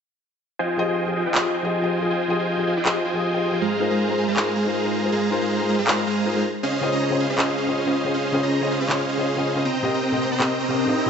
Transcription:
0.59 F4 C5 D#5 G5 G#5
0.77 F3 F4 G4 G#4 D#5
0.88 F4 C5 D#5 G5 G#5
1.06 F3 F4 G4 G#4 D#5
1.16 F4 C5 D#5 G5 G#5
1.26 F4 C5 D#5 G5 G#5
1.34 F3 F4 G4 G#4 D#5, clap
1.54 F4 C5 D#5 G5 G#5
1.63 F3 F4 G4 G#4 D#5
1.82 F3 F4 G4 G#4 D#5
2.00 F3 F4 G4 G#4 D#5
2.10 F4 C5 D#5 G5 G#5
2.28 F3 F4 G4 G#4 D#5
2.39 F4 C5 D#5 G5 G#5
2.57 F3 F4 G4 G#4 D#5
2.67 F4 C5 D#5 G5 G#5
2.77 F4 C5 D#5 G5 G#5
2.85 F3 F4 G4 G#4 D#5, clap
3.05 F4 C5 D#5 G5 G#5
3.14 F3 F4 G4 G#4 D#5
3.33 F3 F4 G4 G#4 D#5
3.51 F3 F4 G4 G#4 D#5
3.61 G#3 G#4 C5 F5 A#5
3.79 G#3 D#4 F4 A#4 C5
3.90 G#3 G#4 C5 F5 A#5
4.08 G#3 D#4 F4 A#4 C5
4.18 G#3 G#4 C5 F5 A#5
4.28 G#3 G#4 C5 F5 A#5
4.36 G#3 D#4 F4 A#4 C5, clap
4.56 G#3 G#4 C5 F5 A#5
4.65 G#3 D#4 F4 A#4 C5
4.83 G#3 D#4 F4 A#4 C5
5.02 G#3 D#4 F4 A#4 C5
5.12 G#3 G#4 C5 F5 A#5
5.30 G#3 D#4 F4 A#4 C5
5.41 G#3 G#4 C5 F5 A#5
5.59 G#3 D#4 F4 A#4 C5
5.69 G#3 G#4 C5 F5 A#5
5.79 G#3 G#4 C5 F5 A#5
5.87 G#3 D#4 F4 A#4 C5, clap
6.06 G#3 G#4 C5 F5 A#5
6.24 G#3 D#4 F4 A#4 C5
6.34 G#3 D#4 F4 A#4 C5
6.63 C#4 G#4 C5 D#5 F5
6.81 C#3 C#4 F4 C5 D#5
6.92 C#4 G#4 C5 D#5 A#5
7.10 C#3 C#4 F4 C5 D#5
7.20 C#4 G#4 C5 D#5 F5
7.30 C#4 G#4 C5 D#5 F5
7.38 C#3 C#4 F4 C5 D#5, clap
7.57 C#4 G#4 C5 D#5 F5
7.67 C#3 C#4 F4 C5 D#5
7.85 C#3 C#4 F4 C5 D#5
8.04 C#3 C#4 F4 C5 D#5
8.14 C#4 G#4 C5 D#5 F5
8.32 C#3 C#4 F4 C5 D#5
8.43 C#4 G#4 C5 D#5 A#5
8.61 C#3 C#4 F4 C5 D#5
8.71 C#4 G#4 C5 D#5 F5
8.81 C#4 G#4 C5 D#5 F5
8.88 C#3 C#4 F4 C5 D#5, clap
9.08 C#4 G#4 C5 D#5 F5
9.17 C#3 C#4 F4 C5 D#5
9.36 C#3 C#4 F4 C5 D#5
9.55 C#3 C#4 F4 C5 D#5
9.65 C4 C5 D#5 G5 A#5, riser
9.83 C3 C4 G4 A#4 D#5
9.94 C4 C5 D#5 G5 A#5
10.12 C3 C4 G4 A#4 D#5
10.22 C4 C5 D#5 G5 A#5
10.32 C4 C5 D#5 G5 A#5
10.39 C3 C4 G4 A#4 D#5, clap
10.59 C4 C5 D#5 G5 A#5
10.68 C3 C4 G4 A#4 D#5
10.87 C3 C4 G4 A#4 D#5
11.06 C3 C4

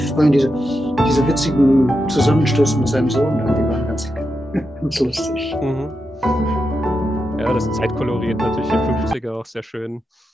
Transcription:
Already playing: B1 F#2 D3 B3 D4 F#4 B4 F#5 B5
0.09 D4
0.23 B3
0.39 D4
0.54 B3
0.68 D4
0.84 B3
0.98 B1 A4 A5
1.15 D3
1.30 D4
1.45 G3
1.61 D4
1.75 G3
1.89 D4 G4 G5
2.05 G3
2.19 A1 F#4 F#5
2.36 D3
2.51 D4
2.67 A3
2.83 A1
3.00 E3
3.14 C#4 E4 E5
3.32 A3
3.46 D2 F#3 A3 D4 E5
3.50 E4
4.17 D4 D5
5.17 E4 E5
5.52 F#4 D5 F#5
6.23 D2 B4 F#5 B5
6.40 A3
6.56 F#4
6.71 D4
6.83 F#3 A4 F#5 A5
7.02 A3
7.17 F#4
7.33 D4
7.46 A2 B4 B5
7.63 A3
7.80 F#4
7.95 D4
8.11 F#3
8.27 A3
8.40 F#4 A4 A5
8.57 D4
8.70 D2 A4 E5 A5
8.87 A3
9.03 A2

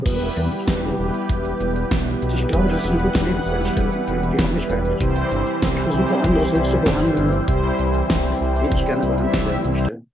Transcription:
0.06 E1 E3 G3 B3 E4 G4 B4, kick, closed hi-hat, crash
0.21 closed hi-hat
0.37 E2, closed hi-hat
0.52 closed hi-hat
0.68 E1, kick, snare, closed hi-hat
0.83 closed hi-hat
0.98 E1 G3 B3 E4 G4 B4
1.14 closed hi-hat
1.29 E1, kick, closed hi-hat
1.45 closed hi-hat
1.60 E1, closed hi-hat
1.76 closed hi-hat
1.91 B1, kick, snare, closed hi-hat
2.07 closed hi-hat
2.22 B1, closed hi-hat
2.38 closed hi-hat
2.53 E1 G3 B3 E4 G4 B4 F#5, kick, closed hi-hat
2.69 closed hi-hat
2.84 E1, closed hi-hat
3.00 closed hi-hat
3.15 E1, kick, snare, closed hi-hat
3.30 closed hi-hat
3.46 E1 G3 B3 E4 G4 B4
3.61 closed hi-hat
3.77 E1, kick, closed hi-hat
3.92 closed hi-hat
4.08 E1, closed hi-hat
4.23 closed hi-hat
4.39 E1, kick, snare, closed hi-hat
4.54 closed hi-hat
4.70 E1, closed hi-hat
4.85 closed hi-hat
5.00 C2 C3 G3 C4 E4 G4 C5, kick, closed hi-hat
5.16 closed hi-hat
5.31 G1, closed hi-hat
5.47 closed hi-hat
5.62 C2, kick, snare, closed hi-hat
5.78 closed hi-hat
5.93 C2 C3 G3 C4 E4 G4 C5
6.09 closed hi-hat
6.24 C2, kick, closed hi-hat
6.40 closed hi-hat
6.55 C2, closed hi-hat
6.71 closed hi-hat
6.86 G1, kick, snare, closed hi-hat
7.02 closed hi-hat
7.17 G1, closed hi-hat
7.33 closed hi-hat
7.48 C2 C3 G3 C4 E4 G4 C5, kick, closed hi-hat
7.64 closed hi-hat
7.79 C2, closed hi-hat
7.94 closed hi-hat
8.10 C2, kick, snare, closed hi-hat
8.25 closed hi-hat
8.41 C2 C3 G3 C4 E4 G4 C5
8.56 closed hi-hat
8.72 C2, kick, closed hi-hat
8.87 closed hi-hat
9.03 C2, closed hi-hat
9.18 C3 G3 C4 E4 G4 E5, closed hi-hat
9.34 C2, kick, snare, closed hi-hat
9.49 closed hi-hat
9.64 C2 G2 G3 C4 E4 G4 C5, closed hi-hat
9.80 closed hi-hat

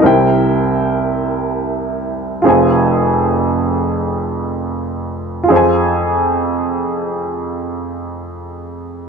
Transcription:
0.02 C2 C3 E4 A#4 C5
0.06 G5
2.42 F1 F2 F4 G#4
2.46 C5 G#5
5.43 F4
5.48 F2 G#4 C5
5.56 G#5

